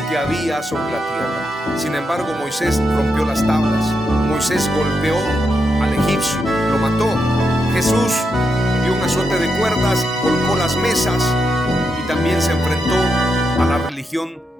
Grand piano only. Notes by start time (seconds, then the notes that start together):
0.24 F#1 F#2 D#3 A3 B3 F#4
0.71 E2 D3 E3 G3 B3 E4
1.19 B1 B2 D3 G3 B3 E4
1.66 E2 D3 E3 G3 B3 E4
2.17 B1 B2 D3 G3 B3 E4
2.62 D2 D3 F#3 A3 E4
3.35 A1 A2 D3 F#3 A3 E4
4.07 D2 D3 F#3 A3 E4
4.37 E2
4.44 F2
4.48 F#2
4.52 G1 G2 D3 A3 B3
4.57 G4
5.26 D2 D3 A3 B3 G4
5.96 G1 G2 D3 A3 B3 G4
6.25 F#1
6.32 G1
6.37 G#1 E3
6.43 A1 A2 A3 C#4 A4
7.11 E1 E2 E3 A3 C#4
7.15 A4
7.83 A1 A2 E3 A3 C#4 A4
8.30 B1 B2 D#3 F#3 B3
8.34 F#4
9.01 F#1 F#2 D#3 F#3 B3
9.05 F#4
9.75 B1 B2 D#3 F#3 B3 F#4
10.21 F#1 F#2 D#3 F#3 B3
10.26 F#4
10.94 B1 B2 D#3 F#3 B3 F#4
11.65 F#1 F#2 D#3 F#3 B3 F#4
11.97 C#2
12.02 D2
12.08 D#2 D3
12.14 E2 E3 G3 B3 E4
12.83 B1 B2 D3 G3 B3
12.87 E4
13.55 E2 D3 E3 G3 B3 E4